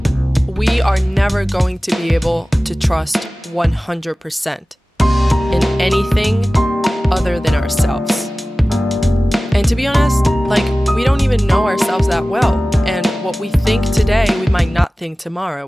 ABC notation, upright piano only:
X:1
M:4/4
L:1/8
Q:"Swing 16ths" 1/4=97
K:Cdor
V:1 name="Upright piano"
z8 | z8 | c' b2 e'2 c' b z | z8 |
c' b2 e'2 c' b z | z8 |]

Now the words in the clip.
We are never going to be able to trust 100% in anything other than ourselves. And to be honest, like we don't even know ourselves that well. And what we think today, we might not think tomorrow.